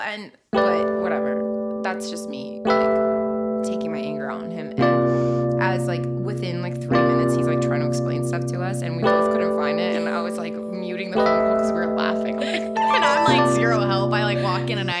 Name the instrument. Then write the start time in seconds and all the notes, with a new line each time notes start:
tine electric piano
0.53 A3 G4 B4
0.58 D5
2.65 A3 G4 B4
2.70 E5
4.78 C3 A#3 F4
4.82 D5
6.90 C3 A#3 F4
6.95 D5
9.03 A3 G4 B4
9.07 D5
11.15 A3 G4 B4
11.20 D#5
11.26 E5
12.77 A5
12.91 D6
13.03 D5 B5
13.17 A5
13.27 C3 A#3 F4
13.32 C#5
13.38 D5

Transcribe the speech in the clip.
and but whatever. That's just me, like taking my anger out on him and as like within like three minutes he's like trying to explain stuff to us and we both couldn't find it and i was like muting the phone call because we were laughing i'm like And I'm like zero help. I like walk in and I